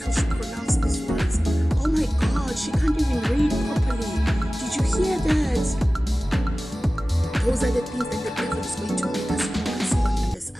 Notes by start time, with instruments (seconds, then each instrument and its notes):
Already playing: synth stab A#3 C#4 D#4 F4 F#4, string section C#4 F5
0.06 sub bass A#1, closed hi-hat
0.17 synth stab F3 A#3 C#4 D#4 F#4, kick, clap, closed hi-hat
0.31 low conga, high woodblock
0.43 open hi-hat
0.56 closed hi-hat, high conga
0.68 synth stab F3 A#3 C#4 D#4 F#4, kick, closed hi-hat
0.82 sub bass C#2, synth stab F3 A#3 C#4 D#4 G#4, closed hi-hat, high woodblock
0.94 open hi-hat
1.08 sub bass D#1, synth stab F3 A#3 C#4 D#4 F#4, closed hi-hat, low conga
1.19 kick, clap, closed hi-hat
1.34 sub bass D#2, high conga, low conga
1.45 synth stab F#3 A3 C#4 E4 G#4, open hi-hat
1.71 sub bass F#1, ambient pad A3 F#5 G#5 E6, string section E4, kick, closed hi-hat, tambourine
1.85 string section A3, closed hi-hat, high woodblock
1.96 string section G#5, open hi-hat, tambourine, high conga
2.11 sub bass C#2, closed hi-hat, tambourine
2.22 synth stab F#3 A3 C#4 E4 G#4, kick, clap, closed hi-hat, tambourine
2.36 low conga, high woodblock
2.48 open hi-hat, tambourine
2.61 closed hi-hat, tambourine, high conga
2.73 sub bass E1, kick, closed hi-hat, tambourine
2.88 closed hi-hat, high woodblock
2.99 sub bass B1, open hi-hat, tambourine
3.13 closed hi-hat, tambourine, low conga
3.25 kick, clap, closed hi-hat
3.39 high conga, low conga
3.50 sub bass F#1, synth stab F#3 A3 C#4 E4 G#4, open hi-hat, tambourine
3.65 tambourine
3.76 kick, closed hi-hat
3.90 closed hi-hat, high woodblock
4.01 open hi-hat, tambourine, high conga
4.16 sub bass C#2, closed hi-hat, tambourine
4.27 synth stab F#3 A3 C#4 E4 G#4, kick, clap, closed hi-hat, tambourine
4.42 low conga, high woodblock
4.53 open hi-hat, tambourine
4.67 closed hi-hat, tambourine, high conga
4.78 synth stab F#3 A3 C#4 E4 G#4, kick, closed hi-hat
4.93 sub bass E1, synth stab F#3 A3 C#4 E4 A4, closed hi-hat, high woodblock
5.04 open hi-hat, tambourine
5.18 sub bass F#1, closed hi-hat, tambourine, low conga
5.30 kick, clap, closed hi-hat, tambourine
5.44 sub bass C#2, high conga, low conga
5.55 sub bass F#1, synth stab F#3 B3 C#4 D4 A4, open hi-hat, tambourine
5.70 sub bass F#1, tambourine
5.81 sub bass B1, string section D3, ambient pad B4 A5 C#6 D6, kick, closed hi-hat, tambourine
5.95 closed hi-hat, high woodblock
6.07 open hi-hat, tambourine, high conga
6.21 sub bass F#1, closed hi-hat, tambourine
6.32 synth stab F#3 B3 C#4 D4 A4, kick, clap, closed hi-hat, tambourine
6.47 low conga, high woodblock
6.58 open hi-hat, tambourine
6.72 closed hi-hat, tambourine, high conga
6.84 sub bass A1, kick, closed hi-hat, tambourine
6.98 closed hi-hat, high woodblock
7.09 sub bass E2, open hi-hat, tambourine
7.22 string section A5, closed hi-hat, tambourine, low conga
7.35 kick, clap, closed hi-hat, tambourine
7.49 high conga, low conga
7.60 sub bass B1, synth stab F#3 B3 C#4 D4 A4, open hi-hat, tambourine
7.75 tambourine
7.86 ambient pad B5, closed hi-hat, tambourine
8.00 closed hi-hat, high woodblock
8.12 open hi-hat, tambourine, high conga
8.26 clap, closed hi-hat, tambourine
8.37 synth stab F#3 B3 C#4 D4 A4, clap, closed hi-hat, tambourine
8.52 low conga, high woodblock
8.63 open hi-hat, tambourine
8.77 closed hi-hat, tambourine, high conga
8.88 synth stab F#3 B3 C#4 D4 A4, closed hi-hat, tambourine, swell
9.03 synth stab F#3 B3 C#4 D4 B4, closed hi-hat, high woodblock
9.14 snare, open hi-hat, tambourine
9.29 synth stab F#3 B3 C#4 D4 A4, closed hi-hat, tambourine, low conga
9.40 vibraphone F#5, snare, clap, closed hi-hat, tambourine
9.54 snare, high conga, low conga
9.66 synth stab F#3 A#3 B3 D#4 G#4, snare, open hi-hat, tambourine
9.79 snare, tambourine
9.91 sub bass G#1, synth stab F#3 A#3 B3 D#4 G#4, vibraphone G#5, kick, closed hi-hat, crash, tambourine
10.05 closed hi-hat, tambourine, high woodblock
10.16 open hi-hat, tambourine
10.31 tambourine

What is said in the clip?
how she pronounced these words? Oh my God, she can't even read properly. Did you hear that? Those are the things that the devil is going to make us focus on in this